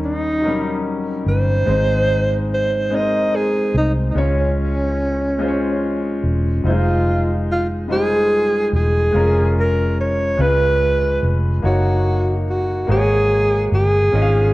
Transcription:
Already playing: D#2 D#3 G3 C#4 D#4 A#4
0.05 D#4
0.42 F#3 C#4 D#4 A#4
0.48 G3
1.26 G1 C5
1.66 G#1 G#2 G#3 C4 D#4 C5
2.54 C5
2.90 G#3 C4 D#4 A#4
2.95 D#5
3.00 C5
3.36 G#4
3.75 C2 D#4
4.11 D#4
4.15 C#2 C#3 G#3 C#4 F4 C#5
4.20 C#4
5.39 G#3 C#4 F4 C5
5.48 C#5
6.24 E1
6.64 F1 F#3 D#4 F4 C5
6.68 G#3 F4
7.52 F4
7.88 G3 D#4 F4 C5
7.92 G#3 G#4
8.73 E1 G#4
9.12 F1 G#3 C#4 F4 A#4
9.60 A#4
10.01 C#5
10.37 C#2 C#3 G#3 C#4 F4 B4
11.23 F1
11.62 F#1 A#3 D#4 F#4 C#5
12.49 F#4
12.87 G#1 G#3 A#3 F#4 G#4 C5
12.91 G#4
12.97 C#5
13.72 G1 G#4
14.12 G#1 G#2 C#4 F4 G#4 D#5
14.22 F5

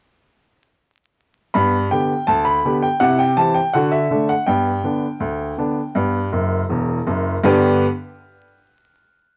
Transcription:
1.54 G2 B3 B5
1.91 D3 B3 G4 G5
2.27 D2 A5
2.45 B5
2.65 D3 B3 G4
2.82 G5
3.00 C3 E4 F#5
3.19 G5
3.37 E3 C4 G4 A5
3.54 G5
3.74 D3 F#4 F#5
3.92 E5
4.10 D3 A3 D4
4.29 F#5
4.46 G2 B3 G5
4.83 D3 B3 D4
5.20 D2
5.58 D3 B3 D4
5.95 G2 B3
6.32 F#1 F#2
6.69 E1 E2
7.07 F#1 F#2
7.44 G2 D3 B3 D4 G4 B4

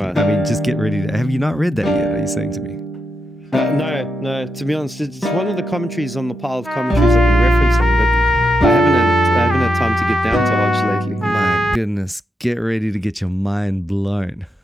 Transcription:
0.16 D#3 G3 A#3 D4
1.83 G3 A#3 D4
3.53 C3 G3 A#3
3.58 D#4
5.23 G3 A#3 D#4
6.66 D#4
6.90 A#1 G3
6.97 D4 F4
7.02 F4
7.81 A#4
8.33 B1
8.61 F2 G3 D4 F4
8.65 A4
9.51 G4
10.31 G#2 F#3 B3 D#4
10.37 F#4
11.23 G#4
11.72 C2

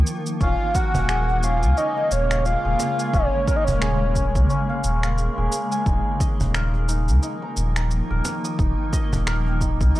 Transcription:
Already playing: D#3 F3 A#3
0.07 cabasa
0.26 cabasa
0.41 D#1 C#3 G#3 C#4 F5, kick, cabasa
0.75 A#4 F#5, kick, cabasa
0.95 D#1, cajon bass, cabasa
1.09 G#4, finger snap, cabasa
1.29 cajon slap
1.43 C#4 F5, cabasa
1.63 C#2, cabasa
1.77 C#4 D#5, cabasa
1.97 F5
2.11 D#1 C#5, cabasa
2.31 F5, finger snap, cabasa
2.45 F5, cabasa
2.65 D#1 G#4
2.80 cajon slap, cabasa
2.99 G#5, cabasa
3.13 D#1 C#4 C#5, kick, cabasa
3.48 A#4 C#5, kick, cabasa
3.56 D#5
3.64 D#1 C#5, cajon bass, cabasa
3.82 G#4, finger snap, cabasa
4.16 C#4, kick, cabasa
4.35 C#2, kick, cabasa
4.50 C#4, cabasa
4.69 F5
4.84 D#1, cabasa
5.03 F5, finger snap, cabasa
5.18 cabasa
5.38 D#1 G#4
5.52 cabasa
5.72 G#5, cabasa
5.86 D#1 D#3 F3 A#3 D#4, kick, cabasa
6.20 D#5, kick, cabasa
6.40 D#1, cajon bass, cabasa
6.54 A#4, finger snap, cabasa
6.74 cajon slap
6.88 D#4, cabasa
7.08 C#2, cabasa
7.22 D#4, cabasa
7.42 A#5
7.57 D#1, cabasa
7.76 A#5, finger snap, cabasa
7.91 cabasa
8.10 D#1 A#4
8.25 cajon slap, cabasa
8.45 D#6, cabasa
8.59 D#1 D#4, kick, cabasa
8.93 D#5, kick, cabasa
9.13 D#1, cajon bass, cabasa
9.27 A#4, finger snap, cabasa
9.46 cajon slap
9.61 D#4, kick, cabasa
9.81 C#2, kick, cabasa
9.95 D#4, cabasa

